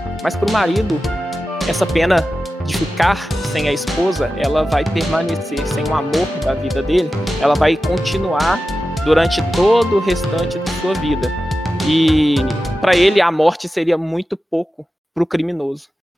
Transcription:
Already playing: string machine F3 C4 A4, grand piano C4 F4 A4, analog synth lead F5
0.05 analog synth bass F1
0.19 closed hi-hat
0.34 analog synth bass F2
0.48 analog synth bass F1, snare, closed hi-hat
0.76 analog synth bass F2, kick, closed hi-hat
0.90 mid tom
1.04 analog synth bass F1, grand piano C4 F4 A4, analog synth lead F5, kick, closed hi-hat
1.33 analog synth bass F1, closed hi-hat
1.47 analog synth lead D5
1.61 analog synth bass F1, analog synth lead C5, snare, closed hi-hat
1.75 mid tom
1.89 analog synth bass F1, kick, closed hi-hat
2.03 analog synth bass F1
2.17 analog synth lead C5, kick, closed hi-hat
2.32 analog synth bass F1
2.46 closed hi-hat
2.60 analog synth bass F2
2.74 analog synth bass F1, snare, closed hi-hat, mid tom
3.02 analog synth bass F2, kick, closed hi-hat
3.31 analog synth bass G1, string machine A3 B3 G4, grand piano D4 G4 B4, analog synth lead B4, kick, closed hi-hat, crash
3.45 mid tom
3.59 analog synth bass G1, closed hi-hat
3.87 analog synth bass G1, analog synth lead G5, snare, closed hi-hat
4.16 analog synth bass G1, closed hi-hat
4.30 analog synth bass G1
4.44 analog synth lead E5, kick, closed hi-hat
4.58 analog synth bass G1
4.72 kick, closed hi-hat
4.86 analog synth bass G2, mid tom
5.01 analog synth bass G1, analog synth lead D5, snare, closed hi-hat
5.29 analog synth bass G2, closed hi-hat
5.57 analog synth bass G1, grand piano D4 G4 B4, analog synth lead A4, closed hi-hat
5.71 mid tom
5.85 analog synth bass G1, closed hi-hat
6.13 analog synth bass G1, analog synth lead D5, snare, closed hi-hat
6.42 analog synth bass G1, closed hi-hat
6.56 analog synth bass G1
6.70 analog synth lead B4, kick, closed hi-hat
6.85 analog synth bass G1
6.98 closed hi-hat
7.13 analog synth bass G2, mid tom
7.27 analog synth bass G1, analog synth lead A4, snare, closed hi-hat
7.55 analog synth bass G2, kick, closed hi-hat
7.84 analog synth bass F1, string machine F3 C4 A4, grand piano F4 A4 C5, analog synth lead C5, kick, closed hi-hat
7.97 mid tom
8.12 analog synth bass F1, closed hi-hat
8.40 analog synth bass F1, analog synth lead A5, snare, closed hi-hat
8.68 analog synth bass F1, closed hi-hat
8.83 analog synth bass F1
8.97 analog synth lead F5, kick, closed hi-hat
9.11 analog synth bass F1
9.25 kick, closed hi-hat
9.39 analog synth bass F2, mid tom
9.53 analog synth bass F1, analog synth lead C6, snare, closed hi-hat
9.82 analog synth bass F2, closed hi-hat
10.10 analog synth bass F1, grand piano F4 A4 C5, analog synth lead C5, closed hi-hat
10.24 mid tom
10.38 analog synth bass F1, closed hi-hat
10.66 analog synth bass F1, analog synth lead A5, snare, closed hi-hat
10.95 analog synth bass F1, closed hi-hat, cowbell
11.09 analog synth bass F1
11.23 analog synth lead A5, kick, closed hi-hat
11.37 analog synth bass F1
11.51 kick, closed hi-hat
11.66 analog synth bass F2, mid tom
11.80 analog synth bass F1, snare, closed hi-hat
12.08 analog synth bass F2, kick, closed hi-hat, cowbell
12.36 analog synth bass G1, string machine A3 B3 G4, grand piano D4 G4 B4, analog synth lead G5, kick, closed hi-hat
12.50 mid tom
12.65 analog synth bass G1, closed hi-hat
12.93 analog synth bass G1, snare, closed hi-hat

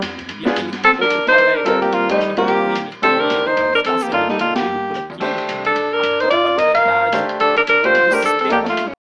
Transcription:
0.02 upright bass F2, snare, hi-hat pedal, ride
0.18 kick, ride
0.29 upright bass G#2, ride
0.45 grand piano B3 D4 F4 G#4, snare
0.56 upright bass G2, hi-hat pedal, ride
0.72 snare, ride
0.83 upright bass C2, trombone C4, alto saxophone A4, ride
0.92 snare
1.00 trombone D4, alto saxophone A#4, muted upright bass stroke, snare
1.10 upright bass D2, hi-hat pedal, ride
1.27 trombone D#4, alto saxophone C5, snare, ride
1.38 upright bass D#2, ride
1.55 trombone D4, alto saxophone A#4
1.65 upright bass G2, grand piano G3 C4 F4 A#4, trombone C4, alto saxophone A4, hi-hat pedal, ride
1.81 trombone A#3, alto saxophone G4, ride
1.92 upright bass C2, trombone A#3, alto saxophone F4, ride
2.09 trombone G3, grand piano A3 D4 G4 C5, alto saxophone D#4, muted upright bass stroke, kick, ride
2.20 upright bass A#1, hi-hat pedal
2.36 grand piano G3 C4 F4 A#4, trombone A#3, alto saxophone G4, ride
2.48 upright bass G1, ride
2.75 upright bass A#1, hi-hat pedal, ride
2.92 ride
3.02 upright bass C2, grand piano A3 D4 G4 C5, trombone C4, alto saxophone A4, ride
3.20 trombone D4, alto saxophone A#4
3.30 upright bass D2, snare, hi-hat pedal, ride
3.46 trombone D#4, alto saxophone C5, kick
3.57 upright bass D#2, ride
3.73 trombone D4, alto saxophone A#4, kick
3.84 upright bass F2, trombone C4, alto saxophone A4, hi-hat pedal, ride
4.01 trombone A#3, alto saxophone G4, ride
4.11 upright bass G2, grand piano A#3 D#4 A4 D5, trombone A#3, alto saxophone F4, ride
4.28 trombone G3, alto saxophone D#4, snare
4.39 upright bass A#2, trombone A#3, alto saxophone F4, hi-hat pedal, ride
4.55 trombone A#3, alto saxophone G4, snare, ride
4.66 upright bass G2
4.94 upright bass D#2, hi-hat pedal
5.10 high tom
5.20 upright bass D2, grand piano A3 D4 G4 C5, kick, crash
5.38 ride
5.49 upright bass C2, hi-hat pedal, ride
5.65 trombone D4, alto saxophone A4, ride
5.76 upright bass A#1, ride
5.92 trombone D4, alto saxophone A#4
6.03 upright bass G1, hi-hat pedal, ride
6.20 trombone D#4, alto saxophone C5, ride
6.31 upright bass F1, trombone F4, alto saxophone D5, ride
6.58 upright bass A#1, trombone A#4, alto saxophone D#5, hi-hat pedal, ride
6.75 trombone A#4, alto saxophone F5, kick, ride
6.85 upright bass G1
7.12 upright bass A1, grand piano A3 D4 G4 C5, hi-hat pedal, ride
7.29 muted upright bass stroke, ride
7.40 upright bass A#1, trombone D4, alto saxophone A4, ride
7.56 trombone D4, alto saxophone A#4, kick, ride
7.67 upright bass C2, trombone D4, alto saxophone A#4, hi-hat pedal, ride
7.84 grand piano A3 D4 G4 C5, trombone F4, alto saxophone C5, ride
7.95 upright bass D2, snare, ride
8.11 grand piano A3 D4 G4 C5, trombone D4, alto saxophone A#4, kick
8.22 upright bass D#2, trombone D4, alto saxophone A4, hi-hat pedal, ride
8.39 trombone C4, alto saxophone A4, ride
8.49 upright bass F2, grand piano A#3 D#4 A4 D5, trombone A#3, alto saxophone G4, ride
8.66 trombone A3, alto saxophone F4, snare, ride
8.77 upright bass G2, hi-hat pedal, ride
8.87 trombone D#3, alto saxophone C#4

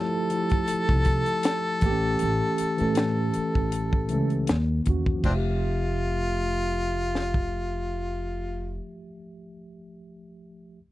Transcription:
Already playing: tine electric piano F3 A3 E4 G4 A4, harmonica A4
0.30 tine electric piano F3 A3, closed hi-hat
0.34 tine electric piano E4 G4
0.42 tine electric piano A4
0.50 kick, closed hi-hat
0.68 muted upright bass stroke, closed hi-hat
0.89 upright bass C2, kick
1.05 kick, closed hi-hat
1.26 closed hi-hat
1.43 snare, closed hi-hat
1.81 upright bass A1, tine electric piano E3 A3 A#3, kick, closed hi-hat
1.86 tine electric piano G4
1.91 tine electric piano C#4
2.19 upright bass A1, closed hi-hat
2.58 muted upright bass stroke, closed hi-hat
2.77 upright bass A2, tine electric piano E3 A3 C#4, closed hi-hat
2.82 tine electric piano A4
2.95 snare, closed hi-hat
3.34 muted upright bass stroke, closed hi-hat
3.55 upright bass A1, kick
3.72 closed hi-hat
3.93 kick
4.09 upright bass C#2, tine electric piano E3 A3, closed hi-hat
4.13 tine electric piano C#4 A4
4.30 closed hi-hat
4.47 upright bass D#2, snare, closed hi-hat
4.85 upright bass E2, tine electric piano D#3 A#3 C#4, kick, closed hi-hat
4.89 tine electric piano F#4
5.06 kick
5.16 tine electric piano F3
5.22 upright bass F1, tine electric piano A3, harmonica C4 D4 F4, kick, crash
5.29 tine electric piano E5
5.36 tine electric piano G4
7.15 snare
7.34 kick

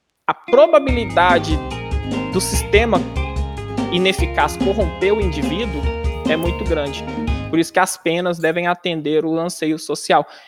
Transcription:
0.48 clean electric guitar F4
0.88 picked electric bass G#1, twelve-string acoustic guitar G#3 C4 D#4, clean electric guitar D#4 A#4, kick, closed hi-hat
0.92 twelve-string acoustic guitar G#4
1.09 clean electric guitar G#4, closed hi-hat
1.20 picked electric bass C2
1.29 picked electric bass G#1, twelve-string acoustic guitar G#3 C4 D#4 G#4, clean electric guitar G4, snare, closed hi-hat
1.49 picked electric bass C2, twelve-string acoustic guitar G#3 C4 D#4 G#4, clean electric guitar C5, kick, closed hi-hat
1.71 picked electric bass A#1, twelve-string acoustic guitar G#3 C4 D#4, clean electric guitar G#4 A#4, closed hi-hat
1.75 twelve-string acoustic guitar G#4
1.91 picked electric bass G#1, clean electric guitar G#4, kick, closed hi-hat
2.02 twelve-string acoustic guitar G#2 D#3 G#3 C4 D#4 G#4
2.11 clean electric guitar A#4 C5, snare, closed hi-hat
2.32 picked electric bass A#1, twelve-string acoustic guitar F3 G#3 C#4 G#4, clean electric guitar A#4, open hi-hat
2.53 picked electric bass A#1, twelve-string acoustic guitar F3 G#3 C#4 G#4, clean electric guitar A#4, kick, closed hi-hat
2.75 clean electric guitar G#4, kick, closed hi-hat
2.84 picked electric bass C#2
2.94 picked electric bass A#1, twelve-string acoustic guitar F3 G#3 C#4, snare, closed hi-hat
2.98 twelve-string acoustic guitar G#4
3.15 picked electric bass C#2, twelve-string acoustic guitar F3 G#3 C#4 G#4, clean electric guitar G#4 C5, kick, closed hi-hat
3.36 picked electric bass C#2, twelve-string acoustic guitar F3 G#3 C#4, clean electric guitar A#4, kick, closed hi-hat
3.40 twelve-string acoustic guitar G#4
3.56 picked electric bass G#1, clean electric guitar G#4, closed hi-hat
3.68 twelve-string acoustic guitar A#2 F3 G#3 C#4 G#4
3.77 clean electric guitar G4 A#4, snare, closed hi-hat
3.97 twelve-string acoustic guitar F3 G#3 C#4, clean electric guitar G#4, open hi-hat
4.01 twelve-string acoustic guitar G#4
4.19 picked electric bass C#2, twelve-string acoustic guitar F3 G#3 C#4, clean electric guitar F4 A#4, kick, closed hi-hat
4.23 twelve-string acoustic guitar F4
4.40 clean electric guitar G#4, closed hi-hat
4.50 picked electric bass F2
4.60 picked electric bass C#2, twelve-string acoustic guitar F3 G#3 C#4 F4, clean electric guitar G#4, snare, closed hi-hat
4.80 picked electric bass F2, twelve-string acoustic guitar F3 G#3 C#4 F4, clean electric guitar C5, kick, closed hi-hat
5.01 picked electric bass D#2, twelve-string acoustic guitar F3 G#3 C#4 F4, clean electric guitar A#4, closed hi-hat
5.21 picked electric bass C#2, clean electric guitar G#4, kick, closed hi-hat
5.32 twelve-string acoustic guitar C#3 F3 G#3 C#4 F4
5.42 clean electric guitar G#4 C5, snare, closed hi-hat
5.63 picked electric bass C#2, twelve-string acoustic guitar F3 G#3, clean electric guitar A#4, open hi-hat
5.67 twelve-string acoustic guitar C#4 F4
5.83 picked electric bass D#2, twelve-string acoustic guitar D#3 A#3 D#4 F4, clean electric guitar A#4, kick, closed hi-hat
6.04 clean electric guitar G#4, kick, closed hi-hat
6.15 picked electric bass D#2
6.24 picked electric bass F2, twelve-string acoustic guitar D#3 A#3 D#4 F4, clean electric guitar C5, snare, closed hi-hat
6.45 picked electric bass C#2, twelve-string acoustic guitar D#3 A#3 D#4 F4, clean electric guitar A#4 C5, kick, closed hi-hat
6.64 picked electric bass D#2, twelve-string acoustic guitar D#3 A#3 D#4 F4, clean electric guitar A#4, kick, closed hi-hat
6.86 picked electric bass D#2, clean electric guitar G#4, closed hi-hat
6.96 twelve-string acoustic guitar D#3 A#3 D#4 F4
7.07 clean electric guitar A#4, snare
7.17 high tom
7.27 picked electric bass G#1, twelve-string acoustic guitar G#2 D#3 G#3 C4 D#4 G#4, clean electric guitar G#4, kick, crash

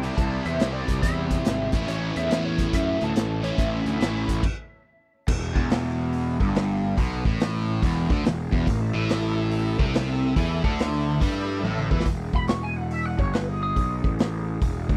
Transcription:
Already playing: tonewheel organ C4 E4 G4 C5, lead electric guitar G5
0.02 overdriven electric guitar C3 G3 C4 E4, closed hi-hat
0.12 snare
0.17 picked electric bass C2, lead electric guitar A5, kick, closed hi-hat
0.45 picked electric bass E2, lead electric guitar E5, closed hi-hat
0.60 picked electric bass C2, overdriven electric guitar C3 G3 C4 E4, snare, closed hi-hat
0.73 lead electric guitar D5
0.88 picked electric bass C2, kick, closed hi-hat
1.02 picked electric bass E2, lead electric guitar E5, kick, closed hi-hat
1.31 kick, closed hi-hat
1.45 picked electric bass G#1, snare, closed hi-hat
1.72 picked electric bass A1, overdriven electric guitar A2 E3 A3 C#4 E4, tonewheel organ C#4 E4 A4 C#5, kick, closed hi-hat
1.82 snare
1.88 picked electric bass A1, lead electric guitar C#5, closed hi-hat
2.16 picked electric bass E2, lead electric guitar E5, closed hi-hat
2.29 picked electric bass E2, overdriven electric guitar A2 E3 A3 C#4 E4, snare, closed hi-hat
2.45 lead electric guitar C#5
2.58 kick, closed hi-hat
2.73 picked electric bass F#2, lead electric guitar E5, kick, closed hi-hat
3.01 picked electric bass D2, lead electric guitar A5, closed hi-hat
3.16 picked electric bass A1, snare, closed hi-hat
3.42 overdriven electric guitar A2 E3 A3 C#4 E4, lead electric guitar C#5, closed hi-hat
3.58 picked electric bass A1, lead electric guitar E5, kick, closed hi-hat
3.86 picked electric bass D2, closed hi-hat
4.00 picked electric bass A1, overdriven electric guitar A2 E3 A3 C#4 E4, snare, closed hi-hat
4.28 picked electric bass A1, kick, closed hi-hat
4.43 kick, crash
5.28 picked electric bass E1, overdriven electric guitar E2, kick, crash
5.55 picked electric bass E1, overdriven electric guitar E2, kick
5.70 snare, open hi-hat
6.13 open hi-hat
6.40 picked electric bass G1, overdriven electric guitar G2, kick
6.55 snare, open hi-hat
6.98 picked electric bass B1, overdriven electric guitar B2, kick, open hi-hat
7.25 picked electric bass A1, overdriven electric guitar A2, kick
7.40 snare, open hi-hat
7.82 picked electric bass E1, overdriven electric guitar E2, kick, open hi-hat
8.10 picked electric bass D2, overdriven electric guitar D3, kick
8.24 picked electric bass E1, overdriven electric guitar E2, snare, open hi-hat
8.52 picked electric bass E1, overdriven electric guitar E2, kick
8.66 picked electric bass A1, overdriven electric guitar A2, tonewheel organ A#3 F4 A#4 F5, kick, open hi-hat
8.81 tonewheel organ A3 E4 A4 E5
8.94 picked electric bass A1, overdriven electric guitar A2
9.09 snare, open hi-hat
9.51 open hi-hat
9.79 picked electric bass C2, overdriven electric guitar C3, kick
9.94 snare, open hi-hat
10.36 picked electric bass E2, overdriven electric guitar E3, kick, open hi-hat
10.64 picked electric bass D2, overdriven electric guitar D3, kick
10.79 snare, open hi-hat
11.21 picked electric bass G2, overdriven electric guitar G3, kick, open hi-hat
11.63 picked electric bass A1, overdriven electric guitar A2, high tom
11.78 mid tom
11.91 picked electric bass E2, overdriven electric guitar E3, kick
12.00 snare
12.05 picked electric bass E1, kick, open hi-hat
12.33 picked electric bass E1, lead electric guitar B5, kick
12.48 lead electric guitar C#6, snare, open hi-hat
12.63 lead electric guitar G#5
12.76 lead electric guitar F#5
12.91 lead electric guitar E5, open hi-hat
13.06 lead electric guitar F#5
13.19 picked electric bass G1, lead electric guitar C#5, kick
13.33 lead electric guitar B4, snare, open hi-hat
13.49 lead electric guitar G#4
13.63 lead electric guitar G#4
13.76 picked electric bass B1, kick, open hi-hat
14.04 picked electric bass A1, kick
14.19 snare, open hi-hat
14.62 picked electric bass E1, kick, open hi-hat
14.89 picked electric bass D2, kick

